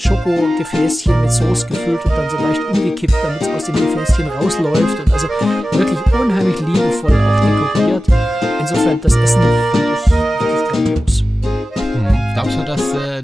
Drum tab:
CC |------------------|------------------|------------------|x-----------------|
RD |x-----x-----x-----|x-----x-----x--x--|x-----x-----x-----|------x-----x-----|
SD |------------o-----|------------o-----|------------o-----|------------o-----|
T2 |------------------|------------------|------------------|------------------|
FT |------------------|------------------|------------------|------------------|
BD |o-----------------|o-----------------|o-----------------|o-----------------|

CC |------------------|------------------|------------------|------------------|
RD |x-----x-----x-----|x-----x-----x-----|x-----x-----x-----|x-----x-----x-----|
SD |------------o-----|------------o-----|------------o-----|------------o-----|
T2 |------------------|------------------|------------------|------------------|
FT |------------------|------------------|------------------|------------------|
BD |o-----------------|o-----------------|o-----------------|o-----------------|

CC |------------------|------------------|------------------|------------------|
RD |x-----x-----x-----|x-----x-----x-----|x-----x-----------|x-----x-----x-----|
SD |------------o-----|------------o-----|------------o-----|------------o-----|
T2 |------------------|------------------|--------------o---|------------------|
FT |------------------|------------------|----------------o-|------------------|
BD |o-----------------|o-----------------|o-----------------|o-----------------|

CC |------------------|
RD |x-----x-----x-----|
SD |------------o-----|
T2 |------------------|
FT |------------------|
BD |o-----------------|